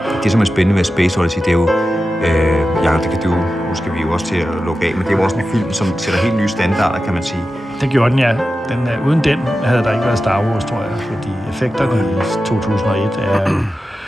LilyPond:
<<
  \new Staff \with { instrumentName = "Upright piano" } { \time 3/4 \key a \minor \tempo 4 = 108 << { cis''4 r4. b'8 | c''4 b'4 a'4 | a'2~ a'8 r8 | \key a \major b'2 cis''8. a'16 |
gis'2~ gis'8 r8 | c''2 d''8. e''16 | d''2~ d''8 r8 | b'8. cis''16 a'8. b'16 cis''8. b'16 | } \\ { <e' gis'>4. r4. | <e' a'>4 e'4 <c' e'>4 | <c' e'>2~ <c' e'>8 r8 | e'2 r4 |
cis'2~ cis'8 r8 | a'2 r4 | f'2~ f'8 r8 | e'4. r4. | } >> }
  \new Staff \with { instrumentName = "Upright piano" } { \clef bass \time 3/4 \key a \minor cis8 gis8 b8 gis8 b4 | a,8 e8 a8 e8 a4 | e,8 e8 a8 e8 a4 | \key a \major a,8 e8 cis'8 e8 cis'8 a,8 |
cis8 gis8 cis8 gis8 cis8 gis8 | f,8 c8 a8 c'8 a8 f'8 | d,8 a,8 d8 f8 d8 a8 | a,8 e8 a8 cis'8 a8 cis'8 | }
>>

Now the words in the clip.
det, som er spændende ved Space Odyssey, det er jo, øh, ja, det kan du, nu skal vi jo også til at lukke af, men det er jo også en film, som sætter helt nye standarder, kan man sige. Det gjorde den, ja. Den, uh, uden den havde der ikke været Star Wars, tror jeg, fordi effekterne i 2001 er.